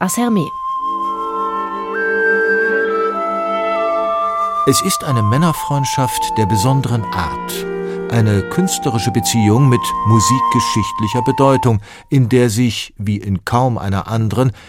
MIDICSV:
0, 0, Header, 1, 2, 480
1, 0, Start_track
1, 0, Tempo, 891530
1, 20, Time_signature, 4, 2, 24, 8
1, 501, Tempo, 1018676
1, 981, Tempo, 937500
1, 1461, Tempo, 894188
1, 2901, Tempo, 944882
1, 3381, Tempo, 1001669
1, 4341, Tempo, 1032702
1, 5301, Tempo, 1107011
1, 5756, End_track
2, 0, Start_track
2, 0, Title_t, "Flute"
2, 0, Program_c, 0, 73
2, 17, Note_on_c, 0, 84, 106
2, 978, Note_on_c, 0, 91, 98
2, 985, Note_off_c, 0, 84, 0
2, 1456, Note_off_c, 0, 91, 0
2, 1459, Note_on_c, 0, 88, 92
2, 1929, Note_on_c, 0, 86, 102
2, 1937, Note_off_c, 0, 88, 0
2, 2653, Note_on_c, 0, 84, 92
2, 2661, Note_off_c, 0, 86, 0
2, 2898, Note_on_c, 0, 81, 99
2, 2905, Note_off_c, 0, 84, 0
2, 3487, Note_off_c, 0, 81, 0
2, 3613, Note_on_c, 0, 83, 83
2, 3862, Note_off_c, 0, 83, 0
2, 3864, Note_on_c, 0, 67, 74
2, 4196, Note_off_c, 0, 67, 0
2, 4338, Note_on_c, 0, 79, 83
2, 4823, Note_on_c, 0, 84, 112
2, 4830, Note_off_c, 0, 79, 0
2, 5534, Note_on_c, 0, 81, 83
2, 5541, Note_off_c, 0, 84, 0
2, 5756, Note_off_c, 0, 81, 0
2, 5756, End_track
0, 0, End_of_file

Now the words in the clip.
Assermet. Es ist eine Männerfreundschaft der besonderen Art, eine künstlerische Beziehung mit musikgeschichtlicher Bedeutung, in der sich, wie in kaum einer anderen,